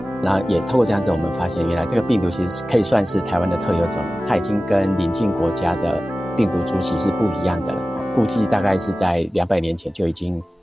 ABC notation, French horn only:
X:1
M:4/4
L:1/8
Q:1/4=79
K:C
V:1 name="French horn"
C2 D C C3 z | [K:Ador] A,3 F E3 D | C3 D C3 A, |]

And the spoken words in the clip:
然后也透过这样子，我们发现原来这个病毒其实可以算是台湾的特有种了，它已经跟邻近国家的病毒株其实是不一样的了，哦估计大概是在两百年前就已经。